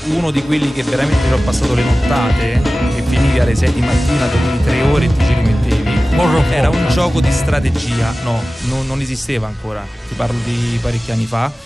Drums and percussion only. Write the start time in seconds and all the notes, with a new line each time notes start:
0.11 snare
0.36 snare
0.51 snare
0.62 snare
0.87 snare
1.02 snare
1.12 kick, crash
1.38 kick, closed hi-hat
1.54 snare
1.63 snare, closed hi-hat
1.89 kick, snare, open hi-hat
2.04 closed hi-hat
2.15 snare, closed hi-hat
2.30 kick
2.41 closed hi-hat
2.55 kick
2.65 snare, closed hi-hat
2.91 open hi-hat
3.06 snare, closed hi-hat
3.16 kick, closed hi-hat
3.42 kick, closed hi-hat
3.58 snare
3.67 snare, closed hi-hat
3.92 kick, open hi-hat
4.08 closed hi-hat
4.19 snare, closed hi-hat
4.45 closed hi-hat
4.69 snare, closed hi-hat
4.85 kick
4.95 open hi-hat
5.10 kick, snare, closed hi-hat
5.20 kick, closed hi-hat
5.46 kick, closed hi-hat
5.62 snare
5.71 snare, closed hi-hat
5.96 kick, snare, open hi-hat
6.12 closed hi-hat
6.23 snare, closed hi-hat
6.38 kick
6.49 closed hi-hat
6.63 kick
6.73 snare, closed hi-hat
6.99 open hi-hat
7.14 snare, closed hi-hat
7.24 kick, closed hi-hat
7.50 kick, closed hi-hat
7.66 snare
7.75 snare, closed hi-hat
8.00 kick, snare, closed hi-hat
8.16 closed hi-hat
8.27 closed hi-hat
8.53 closed hi-hat
8.78 closed hi-hat
9.04 open hi-hat
9.18 snare, closed hi-hat